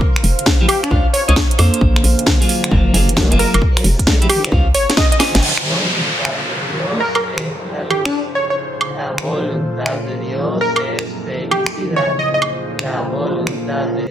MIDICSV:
0, 0, Header, 1, 8, 480
1, 0, Start_track
1, 0, Tempo, 451128
1, 12, Time_signature, 4, 2, 24, 8
1, 14969, End_track
2, 0, Start_track
2, 0, Title_t, "Digital synth lead"
2, 0, Program_c, 0, 84
2, 728, Note_on_c, 0, 67, 92
2, 857, Note_off_c, 0, 67, 0
2, 886, Note_on_c, 0, 62, 88
2, 1033, Note_off_c, 0, 62, 0
2, 1207, Note_on_c, 0, 73, 85
2, 1311, Note_off_c, 0, 73, 0
2, 1367, Note_on_c, 0, 73, 78
2, 1421, Note_off_c, 0, 73, 0
2, 3610, Note_on_c, 0, 70, 88
2, 3712, Note_off_c, 0, 70, 0
2, 3768, Note_on_c, 0, 70, 75
2, 3821, Note_off_c, 0, 70, 0
2, 4569, Note_on_c, 0, 67, 92
2, 4697, Note_off_c, 0, 67, 0
2, 5049, Note_on_c, 0, 73, 95
2, 5267, Note_off_c, 0, 73, 0
2, 5290, Note_on_c, 0, 75, 91
2, 5393, Note_off_c, 0, 75, 0
2, 5447, Note_on_c, 0, 75, 75
2, 5500, Note_off_c, 0, 75, 0
2, 7452, Note_on_c, 0, 70, 85
2, 7554, Note_off_c, 0, 70, 0
2, 7613, Note_on_c, 0, 70, 72
2, 7664, Note_off_c, 0, 70, 0
2, 8411, Note_on_c, 0, 67, 84
2, 8538, Note_off_c, 0, 67, 0
2, 8572, Note_on_c, 0, 62, 84
2, 8716, Note_off_c, 0, 62, 0
2, 8887, Note_on_c, 0, 73, 85
2, 8991, Note_off_c, 0, 73, 0
2, 9047, Note_on_c, 0, 73, 72
2, 9101, Note_off_c, 0, 73, 0
2, 11289, Note_on_c, 0, 70, 83
2, 11392, Note_off_c, 0, 70, 0
2, 11446, Note_on_c, 0, 70, 71
2, 11500, Note_off_c, 0, 70, 0
2, 12248, Note_on_c, 0, 67, 82
2, 12377, Note_off_c, 0, 67, 0
2, 12729, Note_on_c, 0, 73, 90
2, 12947, Note_off_c, 0, 73, 0
2, 12970, Note_on_c, 0, 75, 81
2, 13073, Note_off_c, 0, 75, 0
2, 13132, Note_on_c, 0, 75, 75
2, 13183, Note_off_c, 0, 75, 0
2, 14969, End_track
3, 0, Start_track
3, 0, Title_t, "Ambient pad"
3, 0, Program_c, 1, 92
3, 0, Note_on_c, 1, 72, 70
3, 0, Note_on_c, 1, 77, 83
3, 2817, Note_on_c, 1, 82, 73
3, 3849, Note_off_c, 1, 82, 0
3, 5774, Note_on_c, 1, 58, 66
3, 6074, Note_off_c, 1, 72, 0
3, 6075, Note_off_c, 1, 77, 0
3, 6489, Note_on_c, 1, 54, 77
3, 6697, Note_on_c, 1, 68, 65
3, 6973, Note_off_c, 1, 58, 0
3, 7690, Note_off_c, 1, 54, 0
3, 7691, Note_off_c, 1, 68, 0
3, 7822, Note_on_c, 1, 79, 67
3, 8799, Note_on_c, 1, 65, 81
3, 8880, Note_on_c, 1, 58, 80
3, 9066, Note_off_c, 1, 79, 0
3, 10331, Note_on_c, 1, 54, 66
3, 10524, Note_on_c, 1, 75, 66
3, 11529, Note_off_c, 1, 65, 0
3, 11530, Note_off_c, 1, 75, 0
3, 11531, Note_off_c, 1, 54, 0
3, 11531, Note_off_c, 1, 58, 0
3, 12598, Note_on_c, 1, 58, 70
3, 12721, Note_on_c, 1, 65, 75
3, 14169, Note_on_c, 1, 54, 69
3, 14969, Note_off_c, 1, 54, 0
3, 14969, Note_off_c, 1, 58, 0
3, 14969, Note_off_c, 1, 65, 0
3, 14969, End_track
4, 0, Start_track
4, 0, Title_t, "Analog synth pad"
4, 0, Program_c, 2, 89
4, 5770, Note_on_c, 2, 58, 70
4, 5770, Note_on_c, 2, 65, 71
4, 5771, Note_on_c, 2, 69, 66
4, 5771, Note_on_c, 2, 72, 65
4, 5771, Note_on_c, 2, 74, 78
4, 6484, Note_off_c, 2, 58, 0
4, 6484, Note_off_c, 2, 69, 0
4, 6484, Note_off_c, 2, 72, 0
4, 6484, Note_off_c, 2, 74, 0
4, 6490, Note_on_c, 2, 54, 72
4, 6490, Note_on_c, 2, 70, 69
4, 6490, Note_on_c, 2, 73, 82
4, 6491, Note_on_c, 2, 68, 68
4, 7672, Note_off_c, 2, 65, 0
4, 7679, Note_off_c, 2, 54, 0
4, 7679, Note_off_c, 2, 68, 0
4, 7679, Note_off_c, 2, 70, 0
4, 7679, Note_off_c, 2, 73, 0
4, 7691, Note_on_c, 2, 64, 67
4, 7691, Note_on_c, 2, 69, 67
4, 7692, Note_on_c, 2, 53, 72
4, 7692, Note_on_c, 2, 72, 81
4, 7693, Note_on_c, 2, 67, 67
4, 8639, Note_off_c, 2, 72, 0
4, 8642, Note_off_c, 2, 53, 0
4, 8642, Note_off_c, 2, 64, 0
4, 8642, Note_off_c, 2, 67, 0
4, 8642, Note_off_c, 2, 69, 0
4, 8652, Note_on_c, 2, 49, 71
4, 8652, Note_on_c, 2, 63, 67
4, 8652, Note_on_c, 2, 65, 65
4, 8652, Note_on_c, 2, 68, 65
4, 8652, Note_on_c, 2, 72, 79
4, 9599, Note_off_c, 2, 72, 0
4, 9600, Note_off_c, 2, 65, 0
4, 9602, Note_off_c, 2, 49, 0
4, 9602, Note_off_c, 2, 63, 0
4, 9602, Note_off_c, 2, 68, 0
4, 9611, Note_on_c, 2, 46, 73
4, 9612, Note_on_c, 2, 65, 71
4, 9612, Note_on_c, 2, 69, 66
4, 9612, Note_on_c, 2, 72, 80
4, 9613, Note_on_c, 2, 62, 67
4, 10324, Note_off_c, 2, 46, 0
4, 10325, Note_off_c, 2, 62, 0
4, 10325, Note_off_c, 2, 69, 0
4, 10325, Note_off_c, 2, 72, 0
4, 10333, Note_on_c, 2, 61, 69
4, 10334, Note_on_c, 2, 54, 76
4, 10334, Note_on_c, 2, 68, 67
4, 10334, Note_on_c, 2, 70, 83
4, 11513, Note_off_c, 2, 65, 0
4, 11520, Note_off_c, 2, 61, 0
4, 11521, Note_off_c, 2, 54, 0
4, 11521, Note_off_c, 2, 68, 0
4, 11521, Note_off_c, 2, 70, 0
4, 11530, Note_on_c, 2, 64, 67
4, 11530, Note_on_c, 2, 69, 82
4, 11531, Note_on_c, 2, 60, 68
4, 11531, Note_on_c, 2, 67, 66
4, 11532, Note_on_c, 2, 53, 73
4, 12481, Note_off_c, 2, 64, 0
4, 12481, Note_off_c, 2, 69, 0
4, 12482, Note_off_c, 2, 53, 0
4, 12482, Note_off_c, 2, 60, 0
4, 12482, Note_off_c, 2, 67, 0
4, 12488, Note_on_c, 2, 68, 68
4, 12489, Note_on_c, 2, 65, 71
4, 12489, Note_on_c, 2, 72, 83
4, 12490, Note_on_c, 2, 63, 68
4, 12491, Note_on_c, 2, 49, 72
4, 13440, Note_off_c, 2, 68, 0
4, 13441, Note_off_c, 2, 49, 0
4, 13441, Note_off_c, 2, 63, 0
4, 13451, Note_on_c, 2, 46, 71
4, 13451, Note_on_c, 2, 62, 66
4, 13452, Note_on_c, 2, 69, 66
4, 14153, Note_off_c, 2, 72, 0
4, 14164, Note_off_c, 2, 46, 0
4, 14164, Note_off_c, 2, 62, 0
4, 14165, Note_off_c, 2, 69, 0
4, 14171, Note_on_c, 2, 54, 72
4, 14172, Note_on_c, 2, 61, 68
4, 14172, Note_on_c, 2, 68, 69
4, 14172, Note_on_c, 2, 70, 83
4, 14969, Note_off_c, 2, 54, 0
4, 14969, Note_off_c, 2, 61, 0
4, 14969, Note_off_c, 2, 65, 0
4, 14969, Note_off_c, 2, 68, 0
4, 14969, Note_off_c, 2, 70, 0
4, 14969, End_track
5, 0, Start_track
5, 0, Title_t, "Clean electric guitar"
5, 0, Program_c, 3, 27
5, 645, Note_on_c, 3, 67, 94
5, 650, Note_on_c, 3, 64, 76
5, 655, Note_on_c, 3, 57, 68
5, 658, Note_on_c, 3, 53, 76
5, 699, Note_off_c, 3, 57, 0
5, 699, Note_off_c, 3, 67, 0
5, 700, Note_off_c, 3, 53, 0
5, 700, Note_off_c, 3, 64, 0
5, 965, Note_on_c, 3, 61, 85
5, 969, Note_on_c, 3, 65, 77
5, 974, Note_on_c, 3, 72, 70
5, 978, Note_on_c, 3, 77, 82
5, 1126, Note_off_c, 3, 61, 0
5, 1126, Note_off_c, 3, 65, 0
5, 1126, Note_off_c, 3, 72, 0
5, 1126, Note_off_c, 3, 77, 0
5, 1365, Note_on_c, 3, 75, 103
5, 1369, Note_on_c, 3, 72, 80
5, 1373, Note_on_c, 3, 65, 81
5, 1378, Note_on_c, 3, 61, 83
5, 1419, Note_off_c, 3, 61, 0
5, 1419, Note_off_c, 3, 65, 0
5, 1419, Note_off_c, 3, 72, 0
5, 1419, Note_off_c, 3, 75, 0
5, 1685, Note_on_c, 3, 72, 97
5, 1690, Note_on_c, 3, 69, 85
5, 1694, Note_on_c, 3, 62, 73
5, 1699, Note_on_c, 3, 58, 84
5, 2531, Note_off_c, 3, 58, 0
5, 2531, Note_off_c, 3, 62, 0
5, 2531, Note_off_c, 3, 69, 0
5, 2531, Note_off_c, 3, 72, 0
5, 2564, Note_on_c, 3, 68, 81
5, 2569, Note_on_c, 3, 65, 66
5, 2574, Note_on_c, 3, 58, 60
5, 2578, Note_on_c, 3, 54, 67
5, 2871, Note_off_c, 3, 54, 0
5, 2871, Note_off_c, 3, 58, 0
5, 2871, Note_off_c, 3, 65, 0
5, 2871, Note_off_c, 3, 68, 0
5, 2885, Note_on_c, 3, 54, 76
5, 2889, Note_on_c, 3, 58, 71
5, 2893, Note_on_c, 3, 65, 65
5, 2898, Note_on_c, 3, 70, 75
5, 3111, Note_off_c, 3, 54, 0
5, 3111, Note_off_c, 3, 58, 0
5, 3111, Note_off_c, 3, 65, 0
5, 3111, Note_off_c, 3, 70, 0
5, 3125, Note_on_c, 3, 68, 89
5, 3131, Note_on_c, 3, 65, 66
5, 3136, Note_on_c, 3, 58, 69
5, 3139, Note_on_c, 3, 54, 69
5, 3287, Note_off_c, 3, 54, 0
5, 3287, Note_off_c, 3, 58, 0
5, 3287, Note_off_c, 3, 65, 0
5, 3287, Note_off_c, 3, 68, 0
5, 3522, Note_on_c, 3, 68, 103
5, 3528, Note_on_c, 3, 65, 71
5, 3532, Note_on_c, 3, 58, 70
5, 3536, Note_on_c, 3, 54, 77
5, 3840, Note_off_c, 3, 54, 0
5, 3840, Note_off_c, 3, 58, 0
5, 3840, Note_off_c, 3, 65, 0
5, 3840, Note_off_c, 3, 68, 0
5, 4485, Note_on_c, 3, 64, 70
5, 4488, Note_on_c, 3, 67, 88
5, 4493, Note_on_c, 3, 57, 62
5, 4497, Note_on_c, 3, 53, 75
5, 4539, Note_off_c, 3, 53, 0
5, 4539, Note_off_c, 3, 57, 0
5, 4539, Note_off_c, 3, 64, 0
5, 4539, Note_off_c, 3, 67, 0
5, 4807, Note_on_c, 3, 61, 82
5, 4811, Note_on_c, 3, 65, 76
5, 4816, Note_on_c, 3, 72, 70
5, 4820, Note_on_c, 3, 77, 79
5, 4967, Note_off_c, 3, 61, 0
5, 4967, Note_off_c, 3, 65, 0
5, 4967, Note_off_c, 3, 72, 0
5, 4967, Note_off_c, 3, 77, 0
5, 5526, Note_on_c, 3, 80, 98
5, 5531, Note_on_c, 3, 72, 74
5, 5535, Note_on_c, 3, 65, 80
5, 5539, Note_on_c, 3, 61, 70
5, 5687, Note_off_c, 3, 61, 0
5, 5687, Note_off_c, 3, 65, 0
5, 5687, Note_off_c, 3, 72, 0
5, 5687, Note_off_c, 3, 80, 0
5, 14969, End_track
6, 0, Start_track
6, 0, Title_t, "FM bass"
6, 0, Program_c, 4, 39
6, 251, Note_on_c, 4, 29, 87
6, 368, Note_off_c, 4, 29, 0
6, 970, Note_on_c, 4, 37, 105
6, 1087, Note_off_c, 4, 37, 0
6, 1369, Note_on_c, 4, 37, 85
6, 1429, Note_off_c, 4, 37, 0
6, 1690, Note_on_c, 4, 41, 93
6, 1808, Note_off_c, 4, 41, 0
6, 1929, Note_on_c, 4, 34, 97
6, 2127, Note_off_c, 4, 34, 0
6, 2170, Note_on_c, 4, 34, 89
6, 2287, Note_off_c, 4, 34, 0
6, 2888, Note_on_c, 4, 30, 97
6, 3087, Note_off_c, 4, 30, 0
6, 3129, Note_on_c, 4, 30, 101
6, 3462, Note_off_c, 4, 30, 0
6, 3528, Note_on_c, 4, 30, 86
6, 3685, Note_off_c, 4, 30, 0
6, 3767, Note_on_c, 4, 30, 82
6, 3828, Note_off_c, 4, 30, 0
6, 4088, Note_on_c, 4, 29, 90
6, 4207, Note_off_c, 4, 29, 0
6, 4810, Note_on_c, 4, 37, 107
6, 5050, Note_on_c, 4, 32, 96
6, 5066, Note_off_c, 4, 37, 0
6, 5168, Note_off_c, 4, 32, 0
6, 5690, Note_on_c, 4, 32, 98
6, 5750, Note_off_c, 4, 32, 0
6, 14969, End_track
7, 0, Start_track
7, 0, Title_t, "Downlifter"
7, 0, Program_c, 5, 103
7, 5771, Note_on_c, 5, 60, 61
7, 9611, Note_off_c, 5, 60, 0
7, 14969, End_track
8, 0, Start_track
8, 0, Title_t, "Drums"
8, 10, Note_on_c, 9, 36, 113
8, 117, Note_off_c, 9, 36, 0
8, 173, Note_on_c, 9, 26, 61
8, 254, Note_on_c, 9, 46, 99
8, 280, Note_off_c, 9, 26, 0
8, 360, Note_off_c, 9, 46, 0
8, 414, Note_on_c, 9, 42, 68
8, 490, Note_on_c, 9, 36, 115
8, 492, Note_on_c, 9, 38, 113
8, 520, Note_off_c, 9, 42, 0
8, 596, Note_off_c, 9, 36, 0
8, 598, Note_off_c, 9, 38, 0
8, 732, Note_on_c, 9, 46, 106
8, 732, Note_on_c, 9, 76, 81
8, 838, Note_off_c, 9, 46, 0
8, 838, Note_off_c, 9, 76, 0
8, 892, Note_on_c, 9, 26, 62
8, 892, Note_on_c, 9, 42, 67
8, 970, Note_on_c, 9, 36, 113
8, 998, Note_off_c, 9, 26, 0
8, 998, Note_off_c, 9, 42, 0
8, 1076, Note_off_c, 9, 36, 0
8, 1211, Note_on_c, 9, 46, 102
8, 1317, Note_off_c, 9, 46, 0
8, 1369, Note_on_c, 9, 42, 68
8, 1449, Note_on_c, 9, 36, 113
8, 1450, Note_on_c, 9, 38, 113
8, 1476, Note_off_c, 9, 42, 0
8, 1556, Note_off_c, 9, 36, 0
8, 1557, Note_off_c, 9, 38, 0
8, 1609, Note_on_c, 9, 42, 53
8, 1689, Note_on_c, 9, 46, 99
8, 1689, Note_on_c, 9, 76, 75
8, 1715, Note_off_c, 9, 42, 0
8, 1796, Note_off_c, 9, 46, 0
8, 1796, Note_off_c, 9, 76, 0
8, 1849, Note_on_c, 9, 42, 66
8, 1929, Note_on_c, 9, 36, 115
8, 1955, Note_off_c, 9, 42, 0
8, 2036, Note_off_c, 9, 36, 0
8, 2089, Note_on_c, 9, 26, 64
8, 2172, Note_on_c, 9, 46, 106
8, 2196, Note_off_c, 9, 26, 0
8, 2278, Note_off_c, 9, 46, 0
8, 2330, Note_on_c, 9, 42, 70
8, 2409, Note_on_c, 9, 36, 111
8, 2412, Note_on_c, 9, 38, 113
8, 2436, Note_off_c, 9, 42, 0
8, 2515, Note_off_c, 9, 36, 0
8, 2518, Note_off_c, 9, 38, 0
8, 2573, Note_on_c, 9, 46, 57
8, 2651, Note_off_c, 9, 46, 0
8, 2651, Note_on_c, 9, 46, 108
8, 2758, Note_off_c, 9, 46, 0
8, 2809, Note_on_c, 9, 26, 65
8, 2809, Note_on_c, 9, 42, 68
8, 2889, Note_on_c, 9, 36, 110
8, 2916, Note_off_c, 9, 26, 0
8, 2916, Note_off_c, 9, 42, 0
8, 2995, Note_off_c, 9, 36, 0
8, 3132, Note_on_c, 9, 46, 108
8, 3238, Note_off_c, 9, 46, 0
8, 3290, Note_on_c, 9, 42, 68
8, 3369, Note_on_c, 9, 36, 112
8, 3371, Note_on_c, 9, 38, 114
8, 3396, Note_off_c, 9, 42, 0
8, 3475, Note_off_c, 9, 36, 0
8, 3477, Note_off_c, 9, 38, 0
8, 3530, Note_on_c, 9, 42, 55
8, 3611, Note_on_c, 9, 46, 105
8, 3636, Note_off_c, 9, 42, 0
8, 3717, Note_off_c, 9, 46, 0
8, 3770, Note_on_c, 9, 42, 70
8, 3770, Note_on_c, 9, 76, 74
8, 3849, Note_on_c, 9, 36, 115
8, 3877, Note_off_c, 9, 42, 0
8, 3877, Note_off_c, 9, 76, 0
8, 3955, Note_off_c, 9, 36, 0
8, 4010, Note_on_c, 9, 26, 68
8, 4010, Note_on_c, 9, 46, 62
8, 4090, Note_off_c, 9, 46, 0
8, 4090, Note_on_c, 9, 46, 109
8, 4117, Note_off_c, 9, 26, 0
8, 4196, Note_off_c, 9, 46, 0
8, 4248, Note_on_c, 9, 36, 58
8, 4250, Note_on_c, 9, 42, 68
8, 4329, Note_off_c, 9, 36, 0
8, 4329, Note_on_c, 9, 36, 115
8, 4330, Note_on_c, 9, 38, 110
8, 4357, Note_off_c, 9, 42, 0
8, 4435, Note_off_c, 9, 36, 0
8, 4437, Note_off_c, 9, 38, 0
8, 4489, Note_on_c, 9, 42, 35
8, 4570, Note_on_c, 9, 46, 113
8, 4570, Note_on_c, 9, 76, 73
8, 4595, Note_off_c, 9, 42, 0
8, 4677, Note_off_c, 9, 46, 0
8, 4677, Note_off_c, 9, 76, 0
8, 4729, Note_on_c, 9, 26, 68
8, 4729, Note_on_c, 9, 42, 68
8, 4809, Note_on_c, 9, 36, 110
8, 4835, Note_off_c, 9, 26, 0
8, 4835, Note_off_c, 9, 42, 0
8, 4916, Note_off_c, 9, 36, 0
8, 5049, Note_on_c, 9, 46, 110
8, 5155, Note_off_c, 9, 46, 0
8, 5209, Note_on_c, 9, 38, 60
8, 5209, Note_on_c, 9, 42, 67
8, 5290, Note_off_c, 9, 38, 0
8, 5290, Note_on_c, 9, 36, 114
8, 5290, Note_on_c, 9, 38, 113
8, 5316, Note_off_c, 9, 42, 0
8, 5396, Note_off_c, 9, 36, 0
8, 5396, Note_off_c, 9, 38, 0
8, 5450, Note_on_c, 9, 42, 55
8, 5532, Note_on_c, 9, 38, 60
8, 5532, Note_on_c, 9, 46, 106
8, 5532, Note_on_c, 9, 76, 75
8, 5556, Note_off_c, 9, 42, 0
8, 5638, Note_off_c, 9, 38, 0
8, 5638, Note_off_c, 9, 46, 0
8, 5638, Note_off_c, 9, 76, 0
8, 5692, Note_on_c, 9, 38, 73
8, 5692, Note_on_c, 9, 42, 68
8, 5772, Note_on_c, 9, 49, 73
8, 5798, Note_off_c, 9, 38, 0
8, 5798, Note_off_c, 9, 42, 0
8, 5878, Note_off_c, 9, 49, 0
8, 5932, Note_on_c, 9, 26, 61
8, 6038, Note_off_c, 9, 26, 0
8, 6651, Note_on_c, 9, 26, 63
8, 6757, Note_off_c, 9, 26, 0
8, 7610, Note_on_c, 9, 76, 65
8, 7716, Note_off_c, 9, 76, 0
8, 7850, Note_on_c, 9, 26, 63
8, 7956, Note_off_c, 9, 26, 0
8, 8411, Note_on_c, 9, 76, 68
8, 8518, Note_off_c, 9, 76, 0
8, 8570, Note_on_c, 9, 26, 64
8, 8676, Note_off_c, 9, 26, 0
8, 9372, Note_on_c, 9, 76, 70
8, 9479, Note_off_c, 9, 76, 0
8, 9770, Note_on_c, 9, 26, 61
8, 9876, Note_off_c, 9, 26, 0
8, 10491, Note_on_c, 9, 26, 61
8, 10597, Note_off_c, 9, 26, 0
8, 11451, Note_on_c, 9, 76, 72
8, 11557, Note_off_c, 9, 76, 0
8, 11691, Note_on_c, 9, 26, 57
8, 11798, Note_off_c, 9, 26, 0
8, 12252, Note_on_c, 9, 76, 75
8, 12358, Note_off_c, 9, 76, 0
8, 12411, Note_on_c, 9, 26, 58
8, 12517, Note_off_c, 9, 26, 0
8, 13214, Note_on_c, 9, 76, 73
8, 13320, Note_off_c, 9, 76, 0
8, 13610, Note_on_c, 9, 26, 56
8, 13717, Note_off_c, 9, 26, 0
8, 14331, Note_on_c, 9, 26, 59
8, 14438, Note_off_c, 9, 26, 0
8, 14969, End_track
0, 0, End_of_file